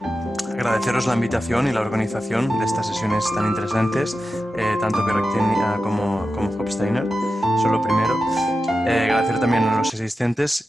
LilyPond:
\new Staff \with { instrumentName = "Grand piano" } { \time 4/4 \key c \major \tempo 4 = 97 << { g''4 c'''2 r4 | a''8. b''16 c'''16 d'''16 e'''8 d'''4. c'''8 | d'''16 c'''16 b''16 a''16 b''2~ b''8 b''8 | a''8. c'''16 b''16 a''16 g''8 \tuplet 3/2 { f''4 g''8~ g''8 a''4 } | } \\ { \tuplet 3/2 { e,8 <g e' c''>8 <g e' c''>8 <g e' c''>8 <g e' c''>8 <g e' c''>8 e,8 <g e' c''>8 <g e' c''>8 <g e' c''>8 <g e' c''>8 <g e' c''>8 } | \tuplet 3/2 { a,8 <f f' c''>8 <f f' c''>8 <f f' c''>8 <f f' c''>8 <f f' c''>8 a,8 <f f' c''>8 <f f' c''>8 <f f' c''>8 <f f' c''>8 <f f' c''>8 } | \tuplet 3/2 { g,8 <g d' b'>8 <g d' b'>8 <g d' b'>8 <g d' b'>8 <g d' b'>8 d,8 <g d' b'>8 <g d' b'>8 <g d' b'>8 <g d' b'>8 <g d' b'>8 } | \tuplet 3/2 { a,8 <e c' c''>8 <e c' c''>8 <e c' c''>8 <e c' c''>8 <e c' c''>8 f,8 <d c' a'>8 <d c' a'>8 <d c' a'>8 <d c' a'>8 <d c' a'>8 } | } >> }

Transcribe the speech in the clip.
agradeceros la invitación y la organización de estas sesiones tan interesantes, eh, tanto Beractenia como, como Hopsteiner. Eso es lo primero. Eh, agradecer también a los asistentes.